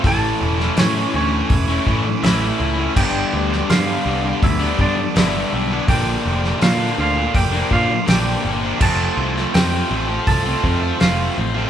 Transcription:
0.04 A1 A2 E3 A3 C#4 E4 A4 A5, kick, open hi-hat
0.40 E1 E3 A3 C#4 E4
0.59 A3 C#4 E4, snare
0.76 A2 E3 A3 C#4 E4 C#5, snare, open hi-hat
0.95 A2 E3 A3 C#4 E4
1.14 D2 E3 A3 C#4 E4 C#5
1.31 A3 C#4 E4, muted distorted electric guitar stroke
1.50 E1, kick, open hi-hat
1.67 A3 C#4 E4
1.86 A2 E3 A3 C#4 E4, kick
2.04 muted distorted electric guitar stroke
2.22 A1 A2 E3 A3 C#4 E4 E5, snare, open hi-hat
2.41 A3 C#4 E4
2.58 C#2 E3 A3 C#4 E4, muted distorted electric guitar stroke
2.76 A3 C#4 E4
2.96 G1 G2 D3 G3 B3 D4 G4 G5, kick, crash
3.32 D2 D3 G3 B3 D4
3.50 G3 B3 D4, snare
3.69 G2 D3 G3 B3 D4 F4 F5, snare, open hi-hat
3.87 G2 D3 G3 B3 D4
4.05 C2 D3 G3 B3 D4
4.24 G3 B3 D4, muted distorted electric guitar stroke
4.42 D2 E4 E5, kick, open hi-hat
4.60 G3 B3 D4
4.78 G2 D3 G3 B3 D4 D5, kick
4.97 muted distorted electric guitar stroke
5.15 G1 G2 D3 G3 B3 D4 E4 E5, snare, open hi-hat
5.33 G3 B3 D4
5.51 B1 D3 G3 B3 D4, muted distorted electric guitar stroke
5.69 G3 B3 D4
5.87 A#1 A#2 D3 F3 A#3 D4 G4 G5, kick, open hi-hat
6.23 F1 D3 F3 A#3 D4
6.43 F3 A#3 D4, snare
6.61 A#2 D3 F3 A#3 D4 F4 F5, snare, open hi-hat
6.79 A#2 D3 F3 A#3 D4
6.98 D2 D3 F3 A#3 D4 F4 F5
7.16 F3 A#3 D4, muted distorted electric guitar stroke
7.34 F1 G4 G5, kick, open hi-hat
7.53 F3 A#3 D4
7.71 A#2 D3 F3 A#3 D4 F4 F5, kick
7.89 muted distorted electric guitar stroke
8.07 A#1 A#2 D3 F3 A#3 D4 G4 G5, snare, open hi-hat
8.25 F3 A#3 D4
8.43 G1 D3 F3 A#3 D4, muted distorted electric guitar stroke
8.61 F3 A#3 D4
8.80 F1 F3 A3 C4 F4 A4 A5, kick, crash
9.17 C2 F3 A3 C4 F4
9.34 A3 C4 F4, snare
9.54 F2 F3 A3 C4 F4 G4 G5, snare, open hi-hat
9.71 F3 A3 C4 F4
9.90 A1 F3 A3 C4 F4
10.07 A3 C4 F4, muted distorted electric guitar stroke
10.27 C2 A4 A5, kick, open hi-hat
10.44 A3 C4 F4
10.63 F2 F3 A3 C4 F4, kick
10.81 muted distorted electric guitar stroke
11.00 F1 F3 A3 C4 F4 F5, snare, open hi-hat
11.19 A3 C4 F4
11.35 A1 F3 A3 C4 F4, muted distorted electric guitar stroke
11.54 A3 C4 F4

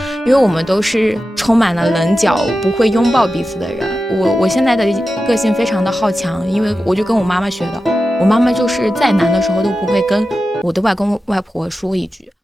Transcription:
Already playing: E2 D4
0.26 G#3
0.49 E3 G#3
0.92 G#3
1.15 B2 G#3
1.59 G#3
1.81 E3 E4
2.26 B3
2.32 D4
2.37 D4
2.48 A2 G4
2.92 B3
3.04 C#4
3.16 E3 G3
3.61 C#4
3.81 E2 G4
4.25 E4
4.51 E3
4.93 B3
5.06 C#4
5.17 A2 C#4
5.63 G3
5.87 E3
6.53 E2 G3
6.96 G3
7.19 E3
7.60 G4
7.85 E2 G#3 B3 D4 E4
8.54 G#3 B3
8.95 D4
9.20 E2 E4
9.64 G#4
9.88 G#3 B4
10.31 G#4
10.54 E2 D4

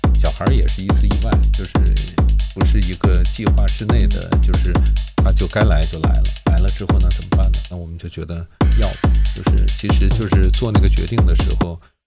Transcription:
0.04 kick, closed hi-hat
0.15 closed hi-hat
0.25 open hi-hat
0.36 closed hi-hat
0.47 kick, closed hi-hat
0.58 closed hi-hat
0.68 open hi-hat
0.79 closed hi-hat
0.89 kick, closed hi-hat
1.00 closed hi-hat
1.11 kick, open hi-hat
1.22 closed hi-hat
1.32 kick, closed hi-hat
1.43 closed hi-hat
1.54 open hi-hat
1.65 closed hi-hat
1.75 kick, closed hi-hat
1.86 closed hi-hat
1.97 open hi-hat
2.08 closed hi-hat
2.18 kick, closed hi-hat
2.29 closed hi-hat
2.39 open hi-hat
2.50 closed hi-hat
2.61 kick, closed hi-hat
2.72 closed hi-hat
2.82 open hi-hat
2.93 closed hi-hat
3.04 kick, closed hi-hat
3.15 closed hi-hat
3.25 open hi-hat
3.36 closed hi-hat
3.47 kick, closed hi-hat
3.58 closed hi-hat
3.68 open hi-hat
3.79 closed hi-hat
3.89 kick, closed hi-hat
4.00 closed hi-hat
4.11 open hi-hat
4.22 closed hi-hat
4.32 kick, closed hi-hat
4.43 closed hi-hat
4.54 kick, open hi-hat
4.65 closed hi-hat
4.75 kick, closed hi-hat
4.86 closed hi-hat
4.96 open hi-hat
5.07 closed hi-hat
5.18 kick, closed hi-hat
5.29 closed hi-hat
5.39 open hi-hat
5.50 closed hi-hat
5.61 kick, closed hi-hat
5.72 closed hi-hat
5.82 open hi-hat
5.93 closed hi-hat
6.04 kick, closed hi-hat
6.15 closed hi-hat
6.25 open hi-hat
6.36 closed hi-hat
6.47 kick, closed hi-hat
6.58 closed hi-hat
6.68 open hi-hat
6.79 closed hi-hat
6.89 kick, closed hi-hat
7.00 closed hi-hat
7.11 open hi-hat
7.22 closed hi-hat
7.32 kick, closed hi-hat
7.43 closed hi-hat
7.54 open hi-hat
7.65 closed hi-hat
8.61 kick, closed hi-hat, crash
8.72 closed hi-hat
8.82 open hi-hat
8.93 closed hi-hat
9.04 kick, closed hi-hat
9.15 closed hi-hat
9.25 open hi-hat
9.36 closed hi-hat
9.47 kick, closed hi-hat
9.58 closed hi-hat
9.68 open hi-hat
9.79 closed hi-hat
9.89 kick, closed hi-hat
10.00 closed hi-hat
10.11 mid tom, open hi-hat
10.22 closed hi-hat
10.32 kick, closed hi-hat
10.43 closed hi-hat
10.54 open hi-hat
10.65 closed hi-hat
10.75 kick, closed hi-hat
10.86 closed hi-hat
10.97 open hi-hat
11.08 closed hi-hat
11.18 kick, closed hi-hat
11.29 closed hi-hat
11.39 kick, open hi-hat
11.50 closed hi-hat

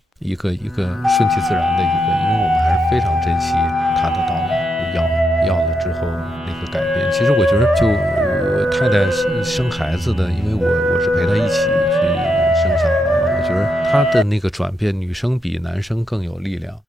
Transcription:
0.58 B2
1.04 G5
1.21 E3
1.47 F#5
1.61 G5
1.83 E3
2.23 G5
2.34 F#5
2.45 E2
2.70 G5
2.74 F#5
2.83 G5
3.08 B2
3.70 E3
4.11 G5
4.22 F#5
4.32 E3
4.50 E5
4.92 E2
5.53 B2
6.17 E3
6.73 C#5
6.78 E3
7.41 E2
7.60 D5
7.74 E5
8.03 B2
8.17 C#5
8.41 B4
8.66 E3
8.83 C5
8.95 B4
9.26 E3
9.89 E2
10.52 B2
10.60 B4
11.13 E3
11.39 D5
11.46 C#5
11.74 E3
11.87 D5
12.16 F#5
12.25 E5
12.37 E2
12.75 C#5
12.98 B2
13.07 D5
13.27 E5
13.61 E3
14.16 D#5

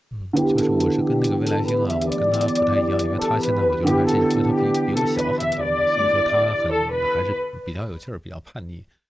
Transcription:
0.33 D3 E3 B3 D4 E4 G4, closed hi-hat
0.39 G4
0.58 A4, closed hi-hat
0.80 closed hi-hat
1.02 G4
1.24 closed hi-hat
1.46 A4, closed hi-hat
1.67 B4, closed hi-hat
1.89 E5, closed hi-hat
2.01 closed hi-hat
2.11 E4 D5, closed hi-hat
2.34 closed hi-hat
2.41 closed hi-hat
2.48 closed hi-hat
2.55 closed hi-hat
2.99 closed hi-hat
3.21 A4, closed hi-hat
3.43 B4, closed hi-hat
3.84 D3 B3 D4 E4 G4, closed hi-hat
3.90 G4
4.09 A4, closed hi-hat
4.31 closed hi-hat
4.53 G4
4.74 closed hi-hat
4.97 A4, closed hi-hat
5.18 B4, closed hi-hat
5.40 E5, closed hi-hat
5.52 closed hi-hat
5.62 E4 D5
6.72 A4
6.93 B4

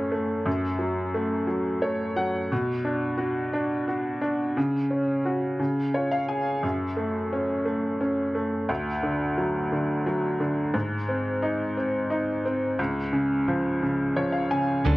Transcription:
Already playing: F#2 A3 C#4
0.12 A3
0.46 F#2
0.79 F#3
1.14 A3
1.47 F#3
1.82 A3 C#5
2.16 F#3 F#5
2.52 B2
2.85 D4
3.18 F#4
3.53 D4
3.88 F#4
4.22 D4
4.57 C#3
4.91 C#4
5.25 F#4
5.59 C#3
5.94 F4 C#5
6.12 F5
6.29 G#4 G#5
6.63 F#2
6.97 A3
7.33 C#4
7.65 A3
8.01 C#4
8.35 A3
8.69 D2
9.03 D3
9.38 F#3
9.72 D3
10.06 F#3
10.40 D3
10.74 G#2
11.09 C4
11.42 D#4
11.77 C4
12.10 D#4
12.45 C4
12.79 C#2
13.13 C#3
13.48 F3
13.82 C#3
14.16 F3 C#5
14.32 F5
14.51 C#3 G#5
14.85 D2 D3 F#3 A3 C#4 A4

